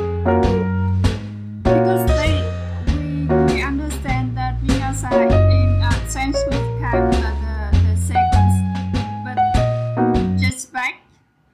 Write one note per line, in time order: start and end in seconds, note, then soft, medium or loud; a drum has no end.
0.00 0.42 F2 medium
0.00 0.26 G#4 medium
0.25 0.42 A#3 medium
0.25 0.43 C#4 medium
0.25 0.43 F4 soft
0.25 0.43 F#4 medium
0.25 0.83 A#4 medium
0.43 1.03 F#2 medium
0.43 brush sweep soft
0.43 kick soft
0.43 snare soft
1.04 1.63 G#2 medium
1.04 snare medium
1.04 hi-hat pedal medium
1.65 2.24 A#2 medium
1.65 2.03 A#3 medium
1.65 2.03 C#4 medium
1.65 2.04 F4 medium
1.65 2.04 F#4 medium
1.65 brush sweep soft
1.65 kick soft
1.65 snare soft
1.69 2.08 C#5 medium
2.07 2.65 D#5 medium
2.07 kick medium
2.07 ride medium
2.25 2.85 F2 medium
2.25 hi-hat pedal soft
2.87 3.46 D#2 medium
2.87 brush sweep soft
2.87 kick soft
2.87 snare soft
3.29 3.46 A#3 medium
3.29 3.46 C#4 medium
3.29 3.47 F4 medium
3.29 3.46 F#4 medium
3.47 4.06 C#2 medium
3.47 kick soft
3.47 snare medium
3.47 hi-hat pedal medium
3.90 snare soft
4.08 4.67 A#1 medium
4.08 brush sweep soft
4.08 kick soft
4.08 snare soft
4.69 5.08 G#1 medium
4.69 kick soft
4.69 snare medium
4.69 hi-hat pedal medium
5.11 5.28 A#3 medium
5.11 5.28 C#4 soft
5.11 5.28 F4 soft
5.11 5.28 F#4 medium
5.11 5.31 C#5 medium
5.11 muted upright bass stroke soft
5.11 snare soft
5.30 5.89 F#1 medium
5.30 6.30 D#5 medium
5.30 brush sweep soft
5.30 kick soft
5.30 snare soft
5.90 6.49 A1 medium
5.90 kick soft
5.90 snare medium
5.90 hi-hat pedal medium
6.34 6.52 C#5 medium
6.51 7.10 A#1 medium
6.51 7.51 A#4 soft
6.51 brush sweep soft
6.51 kick soft
6.51 snare soft
6.93 7.10 A#3 medium
6.93 7.10 C#4 medium
6.93 7.10 F4 medium
6.93 7.10 F#4 medium
7.12 7.71 C#2 medium
7.12 kick soft
7.12 snare soft
7.12 hi-hat pedal soft
7.72 8.31 F2 medium
7.72 brush sweep soft
7.72 kick soft
7.72 snare soft
8.15 8.33 F#5 medium
8.32 8.92 F#2 medium
8.32 9.33 G#5 medium
8.32 kick soft
8.32 snare medium
8.32 hi-hat pedal soft
8.75 snare soft
8.93 9.53 G#2 medium
8.93 brush sweep soft
8.93 kick soft
8.93 snare soft
9.37 9.55 F#5 medium
9.54 10.13 A#2 medium
9.54 10.50 D#5 medium
9.54 kick soft
9.54 snare medium
9.54 hi-hat pedal medium
9.97 10.13 A#3 medium
9.97 10.14 B3 soft
9.97 10.14 D#4 medium
9.97 10.14 F#4 medium
10.14 10.50 F#2 medium
10.14 brush sweep soft
10.14 kick soft
10.14 snare soft